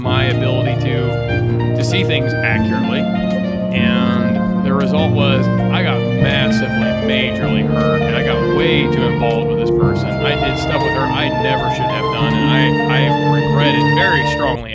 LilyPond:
<<
  \new Staff \with { instrumentName = "Violin" } { \time 4/4 \key bes \major \tempo 4 = 99 f''8 ees''8 d''8 f''8 g''8 bes''8 f''8 g''8 | a''8 f''8 ees''8 d''8 c''4. r8 | d''8 c''8 bes'8 d''8 ees''8 g''8 d''8 ees''8 | f''8 ees''8 d''8 c''8 bes'4. r8 |
f''4. bes''8 a''4. c'''8 | bes''4. a''8 bes''2 | }
  \new Staff \with { instrumentName = "Grand piano" } { \time 4/4 \key bes \major \tuplet 3/2 { bes,,8 bes8 d''8 f''8 bes'8 d''8 bes,,8 bes8 ees''8 bes'8 ees''8 ees'8 } | \tuplet 3/2 { a,,8 c'8 ees''8 f''8 c''8 ees''8 a,,8 c'8 ees''8 f''8 c''8 ees''8 } | \tuplet 3/2 { bes,,8 bes8 d''8 f''8 bes'8 d''8 c,8 a8 c''8 ees''8 a'8 c''8 } | \tuplet 3/2 { d,8 bes8 bes'8 f''8 bes'8 f'8 d,8 bes8 bes'8 f''8 bes'8 f'8 } |
\tuplet 3/2 { c,8 ees'8 a'8 f''8 ees''8 a'8 c8 ees'8 a'8 f''8 ees''8 a'8 } | \tuplet 3/2 { d,8 d'8 bes'8 f''8 d''8 bes'8 d,8 d'8 bes'8 f''8 d''8 bes'8 } | }
  \new Staff \with { instrumentName = "Cello" } { \clef bass \time 4/4 \key bes \major d2 ees2 | f1~ | f2 a2 | f1 |
ees1 | d1 | }
>>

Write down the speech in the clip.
my ability to to see things accurately. And the result was I got massively, majorly hurt, and I got way too involved with this person. I did stuff with her I never should have done, and I, I regretted very strongly